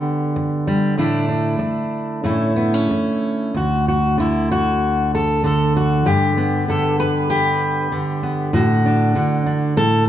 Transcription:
0.00 3.54 D3 medium
0.00 0.66 G3 medium
0.00 0.97 B3 medium
0.00 0.95 G4 medium
0.36 muted steel-string acoustic guitar stroke medium
0.67 0.98 G3 medium
0.98 1.58 A2 medium
0.98 2.20 A3 medium
0.98 1.27 D4 medium
0.98 2.24 E4 medium
1.29 2.20 D4 medium
1.59 muted steel-string acoustic guitar stroke medium
2.24 2.89 A2 medium
2.24 3.51 A3 medium
2.24 2.56 C#4 medium
2.24 3.56 E4 medium
2.56 2.74 B3 medium
2.74 3.55 C#4 soft
2.90 muted steel-string acoustic guitar stroke medium
3.54 6.05 D2 medium
3.54 3.87 F#4 medium
3.88 4.19 F#4 medium
4.18 5.42 D3 medium
4.18 4.51 E4 medium
4.52 5.14 F#4 medium
5.15 5.44 A4 medium
5.44 6.67 D3 medium
5.44 5.76 A4 medium
5.77 6.07 F#4 medium
6.06 8.49 G2 medium
6.06 7.29 G4 medium
6.37 8.22 B3 soft
6.68 7.91 D3 medium
6.68 6.99 A4 medium
7.00 7.92 B4 loud
7.30 8.53 G4 medium
7.92 9.14 D3 medium
8.23 8.50 B3 soft
8.53 9.15 A2 medium
8.53 9.77 F#4 medium
8.86 9.45 D4 soft
9.15 9.77 D3 medium
9.46 9.73 D4 soft
9.77 10.08 A2 medium
9.77 10.07 A4 loud

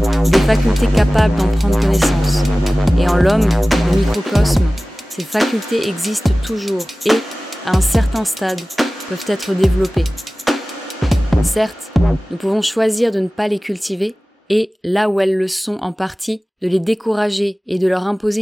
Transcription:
0.00 0.33 A1 medium
0.00 shaker medium
0.13 open hi-hat medium
0.25 shaker medium
0.34 1.17 G1 medium
0.34 snare loud
0.34 clap loud
0.34 closed hi-hat medium
0.55 closed hi-hat medium
0.76 closed hi-hat medium
0.97 kick loud
0.97 open hi-hat medium
1.19 2.02 A1 medium
1.19 kick loud
1.19 closed hi-hat medium
1.40 closed hi-hat medium
1.40 shaker medium
1.61 closed hi-hat medium
1.73 shaker medium
1.82 open hi-hat medium
1.94 shaker medium
2.03 2.86 G1 loud
2.03 snare loud
2.03 clap loud
2.03 closed hi-hat medium
2.24 closed hi-hat soft
2.24 shaker medium
2.45 closed hi-hat medium
2.66 open hi-hat medium
2.87 3.71 A1 loud
2.87 kick loud
2.87 closed hi-hat medium
3.09 closed hi-hat medium
3.09 shaker medium
3.21 kick medium
3.30 closed hi-hat medium
3.42 shaker medium
3.51 open hi-hat medium
3.63 shaker medium
3.72 4.13 A1 medium
3.72 snare loud
3.72 clap medium
3.72 closed hi-hat medium
3.93 closed hi-hat medium
4.14 closed hi-hat medium
4.26 snare soft
4.35 4.55 G1 medium
4.35 kick loud
4.35 open hi-hat medium
4.56 kick loud
4.56 closed hi-hat medium
4.78 closed hi-hat soft
4.78 shaker medium
4.99 closed hi-hat medium
5.11 shaker medium
5.20 open hi-hat medium
5.32 shaker medium
5.41 snare loud
5.41 clap medium
5.41 closed hi-hat medium
5.62 closed hi-hat medium
5.62 shaker medium
5.83 closed hi-hat medium
6.04 open hi-hat medium
6.26 kick loud
6.26 closed hi-hat medium
6.47 closed hi-hat medium
6.47 shaker medium
6.68 closed hi-hat medium
6.80 shaker medium
6.89 open hi-hat medium
7.01 shaker medium
7.10 snare loud
7.10 clap medium
7.10 closed hi-hat medium
7.31 closed hi-hat medium
7.53 closed hi-hat medium
7.73 kick loud
7.73 open hi-hat medium
7.95 kick loud
7.95 closed hi-hat medium
8.16 closed hi-hat medium
8.16 shaker soft
8.37 closed hi-hat medium
8.49 shaker medium
8.58 open hi-hat medium
8.70 shaker medium
8.79 snare loud
8.79 clap medium
8.79 closed hi-hat medium
9.00 closed hi-hat medium
9.00 shaker medium
9.21 closed hi-hat medium
9.42 open hi-hat medium
9.64 kick loud
9.64 closed hi-hat medium
9.85 closed hi-hat medium
9.85 shaker soft
9.97 kick medium
10.06 closed hi-hat medium
10.18 shaker medium
10.27 open hi-hat medium
10.39 shaker medium
10.48 snare loud
10.48 clap medium
10.48 closed hi-hat medium
10.69 closed hi-hat medium
10.90 closed hi-hat medium
11.02 kick medium
11.02 snare soft
11.11 kick loud
11.11 open hi-hat medium
11.33 11.45 A1 medium
11.33 kick loud
11.96 12.16 A1 loud
11.96 kick loud

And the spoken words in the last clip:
des facultés capables d'en prendre connaissance. Et en l'homme, le microcosme, ces facultés existent toujours et, à un certain stade, peuvent être développées. Certes, nous pouvons choisir de ne pas les cultiver, et, là où elles le sont en partie, de les décourager et de leur imposer